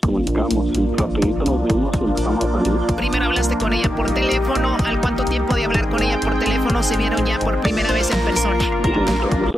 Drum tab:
CC |--------|--------|--------|--------|
HH |xxxxxxxx|xxxxxxxx|xxxxxxxx|xxxxxxxx|
SD |--------|--------|--------|--------|
BD |o---oo-o|o---o---|o---oo-o|o---o---|

CC |x-------|
HH |xxxxxxxx|
SD |--o---o-|
BD |o---oo-o|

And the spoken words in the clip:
comunicamos y rapidito nos vimos y empezamos a salir. Primero hablaste con ella por teléfono. ¿Al cuánto tiempo de hablar con ella por teléfono se vieron ya por primera vez en persona? En el transcurso